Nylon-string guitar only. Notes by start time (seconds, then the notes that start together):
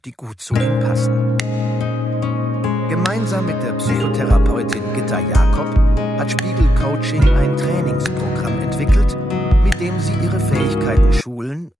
0.55 A#2
0.97 C#4
1.39 G#3
1.80 D#4
2.22 C#4
2.64 G#3
3.06 C#4
3.47 D#4
3.89 A#2
4.31 C#4
4.72 G#3
5.14 C#4
5.35 D#4
5.55 C#4
5.97 G#3
6.38 C#4
6.80 D#4
7.22 C#3
7.63 B3
8.05 F#3
8.47 E4
8.89 B3
9.30 F#3
9.72 B3
10.13 E4
10.55 C#3
10.97 B3